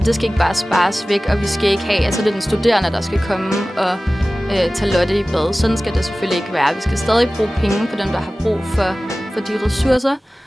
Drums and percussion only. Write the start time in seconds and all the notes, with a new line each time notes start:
0.01 kick, closed hi-hat
0.37 kick, closed hi-hat
0.72 snare, closed hi-hat
1.08 closed hi-hat
1.28 kick
1.43 closed hi-hat
1.76 closed hi-hat
1.99 kick
2.11 snare, closed hi-hat
2.48 closed hi-hat
2.81 closed hi-hat
3.16 kick, closed hi-hat
3.51 snare, closed hi-hat
3.87 open hi-hat
4.07 kick
4.21 kick, closed hi-hat
4.55 closed hi-hat
4.77 closed hi-hat
4.90 snare, closed hi-hat
5.27 closed hi-hat
5.60 kick, closed hi-hat
5.95 kick, closed hi-hat
6.30 snare, closed hi-hat
6.66 closed hi-hat
6.86 kick
7.01 closed hi-hat
7.34 closed hi-hat
7.56 kick, closed hi-hat
7.69 snare, closed hi-hat
8.06 closed hi-hat
8.39 closed hi-hat
8.74 kick, closed hi-hat
9.09 snare, closed hi-hat
9.45 closed hi-hat
9.65 kick
9.79 kick, closed hi-hat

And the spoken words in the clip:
det skal ikke bare spares væk, og vi skal ikke have, altså det er den studerende, der skal komme og øh, tage Lotte i bad. Sådan skal det selvfølgelig ikke være. Vi skal stadig bruge penge på dem, der har brug for, for de ressourcer.